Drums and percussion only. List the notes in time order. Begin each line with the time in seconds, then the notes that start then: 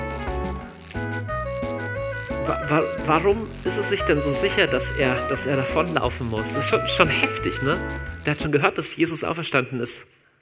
0.10 low timbale
0.22 low timbale
0.27 bombo low, bombo rim, cowbell, short guiro
0.33 low timbale
0.44 low conga, low timbale, short guiro
0.56 low timbale
0.61 high conga, high timbale, long guiro
0.94 high conga, high timbale, short guiro
1.12 high timbale, short guiro
1.28 high conga, high timbale, long guiro
1.62 high conga, high timbale, low timbale, short guiro
1.80 high timbale, short guiro
1.96 high conga, high timbale, long guiro
2.30 high conga, high timbale, short guiro
2.47 high timbale, short guiro
2.64 high conga, high timbale, long guiro
2.98 high conga, high timbale, short guiro
3.15 high timbale, short guiro
3.32 high conga, high timbale, long guiro
3.65 high conga, high timbale, short guiro
3.83 high timbale, short guiro
4.00 high conga, high timbale, long guiro
4.34 high conga, high timbale, short guiro
4.51 high timbale, short guiro
4.67 high conga, high timbale, long guiro
5.01 high conga, high timbale, short guiro
5.18 high timbale, short guiro
5.35 high conga, low timbale, long guiro
5.52 low timbale
5.69 high conga, low timbale, short guiro
5.86 low timbale, short guiro
6.03 high conga, high timbale, long guiro
6.37 high conga, high timbale, short guiro
6.54 high timbale, short guiro
6.71 high conga, high timbale, long guiro
7.04 high conga, high timbale, low timbale, short guiro
7.21 high timbale, short guiro
7.38 high conga, high timbale, long guiro
7.72 high conga, high timbale, short guiro
7.90 high timbale, short guiro
8.06 high conga, high timbale, long guiro
8.40 high conga, high timbale, low timbale, short guiro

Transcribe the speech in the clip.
warum ist es sich denn so sicher, dass er, dass er davonlaufen muss? Das ist schon, schon heftig, ne? Der hat schon gehört, dass Jesus auferstanden ist.